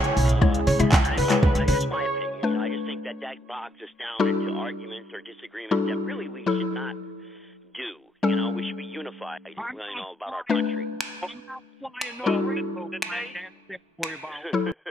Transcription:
Already playing: C#3 E4 G#4 C#5
0.04 closed hi-hat
0.17 B1, open hi-hat
0.29 closed hi-hat
0.41 C#2 G#3 E4 C#5, kick
0.54 closed hi-hat
0.67 C#3 C#5, open hi-hat
0.79 C#3 G#3 E4 E5, closed hi-hat
0.92 C#2, kick, snare, clap
1.05 closed hi-hat
1.17 C#3 B4, open hi-hat
1.30 G#3 E4 C#5, clap, closed hi-hat
1.43 C#2 B4, kick
1.55 C#2, closed hi-hat
1.68 C#3 B4, open hi-hat
1.81 closed hi-hat
1.93 C#5
2.43 A3 D4 B4
4.19 G3 D4 E4 F#4 A4
5.71 G3 D4 E4 F#4 A4
6.46 F#3 E4 A4
8.23 G3 C#4 A4
10.49 A3 D4 B4
11.01 finger snap
12.01 finger snap
12.26 G3 D4 E4 F#4 A4
13.02 finger snap
14.03 finger snap
14.53 F#3 E4 A4

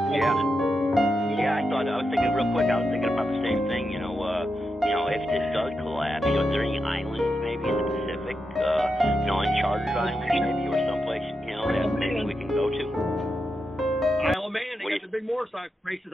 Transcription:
Already playing: G2 G5
0.06 C#3
0.22 D#3 C6
0.42 C#4
0.59 A#4 C#5
0.80 C#4
0.93 G#2 F5
1.19 G#3
1.37 D#3 F#5
1.60 C4
1.78 G#4
2.00 C4
2.17 A#1 F5
2.40 A#2
2.58 F#3 D#5
2.85 C#4
3.03 F#4 C#5
3.29 C#4
3.48 G#1 C5
3.71 D#2
3.94 D#3
4.16 D#4
4.38 G#4
4.61 D#4
4.82 G#4 F5
5.07 D#3
5.28 D#2 D#5
5.54 D#3
5.78 D#2
6.01 D#3
6.22 C#1 C#2 F3 C#4 G#4 C#5
7.19 A#4
7.64 C1 C2 F#3 D#4 G#4 C5
8.55 D#5
8.79 F#5
9.00 C#1 C#2 F5
9.45 F#5
9.87 G#5
10.30 F3 C#4 F4 F5
10.72 D#5
11.62 A#0 A#1 F3 C#4 C#5
11.67 F4
12.49 G#4
12.94 A0 A1 F3 D#4 F4 A4
13.79 C5
14.02 D#5
14.22 A#0 C#5
14.27 A#1

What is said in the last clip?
The Yeah. government. Yeah, I thought I was thinking real quick. I was thinking about the same thing. You know, uh, you know, if this does collapse, you know, is there any islands maybe in the Pacific, uh, you know, uncharted Well, islands man. maybe, or someplace, you know, Well, that maybe we can go to? Isle of Man, they What do got the big motorcycle races.